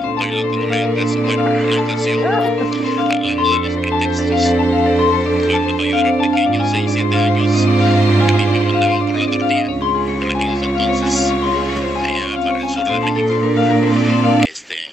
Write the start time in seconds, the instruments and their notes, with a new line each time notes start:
0.03 cello A#2, marimba D4, string section A4 D5, alto flute A4, clean electric guitar C5
0.17 marimba A4, clean electric guitar A5
0.30 marimba F4, clean electric guitar A4
0.44 marimba D4, clean electric guitar C5
0.57 clean electric guitar A#4
0.70 marimba D4, clean electric guitar F5
0.84 clean electric guitar A#4
0.97 marimba D4, clean electric guitar C5
1.11 marimba C4, clean electric guitar D5
1.24 marimba A#4, clean electric guitar C5
1.38 marimba D4, clean electric guitar F5
1.51 clean electric guitar D5
1.64 marimba D4, clean electric guitar C5
1.78 marimba A4, clean electric guitar A5
1.91 marimba F4, clean electric guitar A4
2.04 marimba D4, clean electric guitar C5
2.18 clean electric guitar A#4
2.31 marimba D4, clean electric guitar F5
2.44 clean electric guitar A#4
2.58 marimba D4, clean electric guitar C5
2.71 marimba C4, clean electric guitar D5
2.84 marimba A#4, clean electric guitar C5
2.98 marimba D4, clean electric guitar F5
3.11 clean electric guitar D5
3.25 cello F2, marimba D4, string section A4 C5, alto flute A4, clean electric guitar D5
3.38 marimba A4, clean electric guitar C6
3.52 marimba F4, clean electric guitar A4
3.65 marimba D4, clean electric guitar D5
3.78 clean electric guitar C5
3.92 marimba D4, clean electric guitar A5
4.05 clean electric guitar C5
4.19 marimba D4, clean electric guitar D5
4.32 marimba C4, clean electric guitar F5
4.45 marimba C5, clean electric guitar D5
4.59 marimba D4, clean electric guitar A5
4.72 clean electric guitar F5
4.86 marimba D4, clean electric guitar D5
4.99 marimba A4, clean electric guitar C6
5.12 marimba F4, clean electric guitar A4
5.26 marimba D4, clean electric guitar D5
5.39 clean electric guitar C5
5.53 marimba D4, clean electric guitar A5
5.66 clean electric guitar C5
5.79 marimba D4, clean electric guitar D5
5.93 marimba C4, clean electric guitar F5
6.06 marimba C5, clean electric guitar D5
6.19 marimba D4, clean electric guitar A5
6.33 clean electric guitar F5
6.46 cello G#2, marimba D4, alto flute F4, string section F4 C5, clean electric guitar D5
6.60 marimba F4, clean electric guitar G#5
6.73 marimba D#4, clean electric guitar G#4
6.86 marimba D4, clean electric guitar D5
7.00 marimba G#4, clean electric guitar C5
7.13 marimba D4, clean electric guitar F5
7.27 clean electric guitar C5
7.40 marimba D4, clean electric guitar D5
7.53 marimba C4, clean electric guitar D#5
7.67 marimba G#4, clean electric guitar D5
7.80 marimba D4, clean electric guitar F5
7.94 clean electric guitar D#5
8.07 marimba D4, clean electric guitar D5
8.20 marimba F4, clean electric guitar G#5
8.33 marimba D#4, clean electric guitar G#4
8.47 marimba D4, clean electric guitar D5
8.60 marimba G#4, clean electric guitar C5
8.74 marimba D4, clean electric guitar F5
8.88 clean electric guitar C5
9.01 marimba D4, clean electric guitar D5
9.14 marimba C4, clean electric guitar D#5
9.27 marimba G#4, clean electric guitar D5
9.41 marimba D4, clean electric guitar F5
9.55 clean electric guitar D#5
9.67 cello C#2, marimba C#4, string section F4 C#5, alto flute F4, clean electric guitar C#5
9.81 marimba G#4, clean electric guitar C6
9.94 marimba F4, clean electric guitar G#4
10.08 marimba C#4, clean electric guitar C#5
10.21 clean electric guitar C5, marimba C5
10.35 marimba C#4, clean electric guitar G#5
10.48 clean electric guitar C5
10.62 marimba C#4, clean electric guitar C#5
10.75 marimba C4, clean electric guitar F5
10.88 marimba C5, clean electric guitar C#5
11.02 marimba C#4, clean electric guitar G#5
11.16 clean electric guitar F5
11.29 marimba C#4, clean electric guitar C#5
11.42 marimba G#4, clean electric guitar C6
11.55 marimba F4, clean electric guitar G#4
11.69 marimba C#4, clean electric guitar C#5
11.82 marimba C5, clean electric guitar C5
11.95 marimba C#4, clean electric guitar G#5
12.09 clean electric guitar C5
12.22 marimba C#4, clean electric guitar C#5
12.36 marimba C4, clean electric guitar F5
12.49 marimba C5, clean electric guitar C#5
12.62 marimba C#4, clean electric guitar G#5
12.76 clean electric guitar F5
12.89 cello A#2, alto flute D4, marimba A4, string section A4 D5, clean electric guitar C5
13.03 marimba D4, clean electric guitar A5
13.16 marimba A4, clean electric guitar A4
13.29 marimba F4, clean electric guitar C5
13.43 marimba D4, clean electric guitar A#4
13.56 marimba A#4, clean electric guitar F5
13.70 marimba D4, clean electric guitar A#4
13.83 marimba C4, clean electric guitar C5
13.97 marimba D4, clean electric guitar D5
14.10 marimba C4, clean electric guitar C5
14.23 marimba A#4, clean electric guitar F5
14.37 marimba D4, clean electric guitar D5